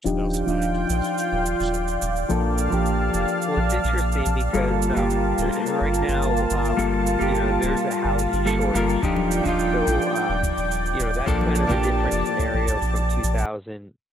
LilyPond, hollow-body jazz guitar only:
\new Staff \with { instrumentName = "Hollow-body jazz guitar" } { \time 4/4 \key ees \lydian \tempo 4 = 107 <f d' ees' g'>8. <f d' ees' f'>2.~ <f d' ees' f'>16 | <f bes d' a'>8. <f bes d' g'>2.~ <f bes d' g'>16 | <g bes f' a'>8. <g bes f' g'>2.~ <g bes f' g'>16 | <g bes f' a'>8. <g bes f' g'>2~ <g bes f' g'>16 <g bes f' a'>8 <g bes f' bes'>8 |
<f d' ees' g'>8. <f d' ees' f'>2.~ <f d' ees' f'>16 | <f bes d' a'>8. <f bes d' g'>2.~ <f bes d' g'>16 | }